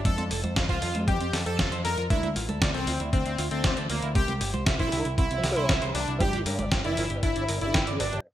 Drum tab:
HH |xxoxxxoxxxoxxxox|xxoxxxoxxxoxxxox|xxoxxxoxxxoxxxox|xxoxxxoxxxoxxxox|
SD |----o-----o-o---|----o-------o---|----o-----o-o---|----o-------o---|
CG |oo-o------------|oo-o------------|oo-o------------|oo-o------------|
BD |o---oo--o---o---|o---o---o---o---|o---oo--o---o---|o---o---o---o---|